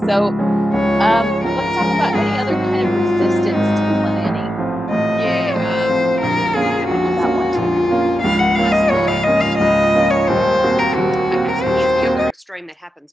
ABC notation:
X:1
M:3/4
L:1/16
Q:1/4=88
K:Db
V:1 name="Cello"
z4 d4 B4 | A2 G2 F4 E4 | z4 e4 c4 | B2 A2 G4 F4 |
[K:Bbm] f g f e d f e f e3 d | c3 B G3 B c3 e |]
V:2 name="Grand piano" clef=bass
[D,,,D,,]2 [F,A,D]2 [D,,,D,,]2 [F,A,D]2 [D,,,D,,]2 [F,A,D]2 | [A,,,A,,]2 [G,CE]2 [A,,,A,,]2 [G,CE]2 [A,,,A,,]2 [G,CE]2 | [=A,,,=A,,]2 [F,CF]2 [A,,,A,,]2 [F,CF]2 [A,,,A,,]2 [F,CF]2 | [B,,,,B,,,]2 [B,DF]2 [B,,,,B,,,]2 [B,DF]2 [B,,,,B,,,]2 [B,DF]2 |
[K:Bbm] [D,,,D,,]2 [B,DF]2 [D,,,D,,]2 [B,DF]2 [D,,,D,,]2 [B,DF]2 | [E,,,E,,]2 [B,CG]2 [E,,,E,,]2 [B,CG]2 [E,,,E,,]2 [B,CG]2 |]